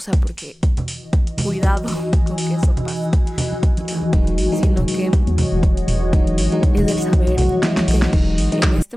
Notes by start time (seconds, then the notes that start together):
0.13 E3, kick, closed hi-hat
0.27 closed hi-hat
0.36 F#4 D#5, open hi-hat
0.63 kick, closed hi-hat
0.77 closed hi-hat, low conga
0.88 open hi-hat
0.97 G#5
1.13 kick, closed hi-hat
1.27 closed hi-hat
1.37 open hi-hat, high conga, low conga
1.63 kick, closed hi-hat
1.77 closed hi-hat
1.88 open hi-hat, high conga
2.13 kick, closed hi-hat
2.27 closed hi-hat
2.38 open hi-hat
2.63 kick, closed hi-hat
2.77 closed hi-hat, low conga
2.88 open hi-hat
3.13 kick, closed hi-hat
3.27 closed hi-hat
3.38 open hi-hat, low conga
3.53 high conga
3.63 kick, closed hi-hat
3.77 closed hi-hat, high conga
3.88 open hi-hat
4.02 high conga
4.13 E1 E3 F#3 G#3 D#4 F#4 D#5, kick, closed hi-hat
4.27 closed hi-hat
4.38 G#1, open hi-hat
4.52 E3 F#3 G#3 D#4
4.62 F#5, kick, closed hi-hat
4.73 C#5
4.77 E1, closed hi-hat, low conga
4.88 open hi-hat
5.13 kick, closed hi-hat
5.27 E2, closed hi-hat
5.38 open hi-hat, high conga, low conga
5.52 E1
5.63 kick, closed hi-hat
5.77 closed hi-hat
5.88 E1, open hi-hat, high conga
6.13 E3 F#3 G#3 D#4, kick, closed hi-hat
6.27 closed hi-hat
6.38 G#1, open hi-hat
6.52 E3 F#3 G#3 D#4, closed hi-hat
6.63 kick, closed hi-hat
6.77 E1, closed hi-hat, low conga
6.88 open hi-hat
7.02 closed hi-hat
7.13 kick, closed hi-hat
7.27 B1, closed hi-hat
7.37 B1 E3 F#3 G#3 F#4, open hi-hat, low conga
7.52 high conga
7.63 E3 F#3 G#3 E4, snare, closed hi-hat
7.77 snare, closed hi-hat, high conga
7.88 B1, open hi-hat
8.02 snare, closed hi-hat, high conga
8.12 E1 E3 F#3 G#3 D#4 F#4 D#5, kick, closed hi-hat, crash, high conga
8.28 D#5
8.38 G#1, open hi-hat
8.52 E3 F#3 G#3 D#4, closed hi-hat
8.63 kick, clap, closed hi-hat
8.77 E1, high conga